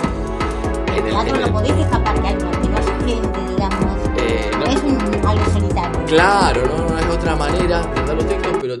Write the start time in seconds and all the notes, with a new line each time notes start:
Already playing: A3 E4
0.00 C#5, closed hi-hat
0.04 F#1 F#4 G#4, kick, closed hi-hat, struck metal
0.08 closed hi-hat
0.27 closed hi-hat
0.40 kick, closed hi-hat, struck metal
0.51 closed hi-hat
0.64 kick, closed hi-hat, cabasa
0.74 closed hi-hat
0.88 kick, struck metal
0.98 cross-stick, closed hi-hat
1.11 kick, closed hi-hat
1.35 closed hi-hat, struck metal
1.45 F#2, kick, closed hi-hat
1.59 closed hi-hat
1.69 F#2, kick, closed hi-hat, struck metal
1.82 closed hi-hat
1.84 closed hi-hat
1.86 closed hi-hat
1.89 closed hi-hat
1.91 B1 B3 D4 A4, kick, closed hi-hat
1.93 closed hi-hat
2.06 struck metal
2.16 kick, closed hi-hat
2.29 closed hi-hat
2.40 closed hi-hat
2.53 kick, closed hi-hat, struck metal, cabasa
2.63 A1, closed hi-hat
2.77 kick, closed hi-hat, struck metal
2.87 cross-stick, closed hi-hat, struck metal
3.00 kick, closed hi-hat
3.11 closed hi-hat
3.24 kick, closed hi-hat, cabasa
3.34 closed hi-hat, struck metal
3.47 C#2, closed hi-hat
3.58 F1 G#3 D#4 F4 G4 C5, kick
3.71 closed hi-hat, struck metal
3.73 closed hi-hat
3.75 closed hi-hat
3.77 closed hi-hat
3.79 F1, kick, closed hi-hat
3.82 closed hi-hat
4.05 kick, closed hi-hat
4.18 closed hi-hat, struck metal
4.29 kick, closed hi-hat
4.42 closed hi-hat, cabasa
4.52 closed hi-hat, struck metal
4.66 kick, closed hi-hat, struck metal
4.76 cross-stick, closed hi-hat
4.89 kick, closed hi-hat
5.00 closed hi-hat, struck metal
5.06 closed hi-hat
5.13 kick, closed hi-hat, struck metal
5.18 closed hi-hat
5.23 F2, closed hi-hat
5.36 kick, struck metal
5.39 closed hi-hat, struck metal
5.42 struck metal
5.44 F2, struck metal
5.53 closed hi-hat
5.60 closed hi-hat
5.70 A1 A3 C4 E4 G4 B4, kick, closed hi-hat
5.84 struck metal
5.94 kick, closed hi-hat
6.07 closed hi-hat
6.18 kick, closed hi-hat, struck metal
6.31 cabasa
6.41 G1, kick, closed hi-hat
6.54 closed hi-hat, struck metal
6.65 cross-stick, closed hi-hat
6.78 kick, closed hi-hat
6.88 G1, closed hi-hat
7.02 kick, closed hi-hat, struck metal, cabasa
7.12 closed hi-hat
7.25 kick, closed hi-hat
7.36 A1, closed hi-hat
7.40 closed hi-hat
7.44 closed hi-hat
7.49 kick, closed hi-hat, struck metal
7.52 closed hi-hat
7.56 F#1, kick, closed hi-hat
7.59 F#4 G#4 C#5, closed hi-hat, struck metal
7.83 closed hi-hat
7.96 kick, closed hi-hat, struck metal
8.07 closed hi-hat
8.20 kick, closed hi-hat, cabasa
8.30 closed hi-hat
8.44 closed hi-hat, struck metal
8.54 cross-stick, closed hi-hat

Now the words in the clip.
ahí. Del En el- teatro no podés escapar que, no- que no haya gente, digamos. Eh, no. no- es un algo solitario. Claro, no, no es otra manera de dar los textos, pero